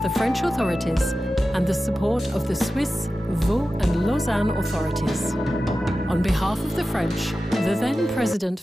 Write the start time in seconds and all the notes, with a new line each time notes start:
Already playing: A1 G3 C#4 E4 A4 A5
0.15 B1 G5, snare, closed hi-hat
0.59 E5
0.97 kick, closed hi-hat
1.01 C5
1.36 C#2 G3 C#4 E4 A4, kick, closed hi-hat
1.42 C#5
2.19 closed hi-hat
2.60 A1, snare, closed hi-hat
3.42 kick, closed hi-hat
3.82 G#1 G#3 D4 E4 B4, kick, closed hi-hat
4.65 closed hi-hat
5.06 B1, snare
5.46 high tom
5.67 mid tom
5.87 mid tom
6.28 A1 C#4 E4 G4 A4, kick, crash
6.70 ride
7.10 ride
7.51 A2, snare, ride
7.56 E5
7.93 ride
7.98 C5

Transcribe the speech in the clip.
the French authorities and the support of the Swiss, Vaud, and Lausanne authorities. On behalf of the French, the then President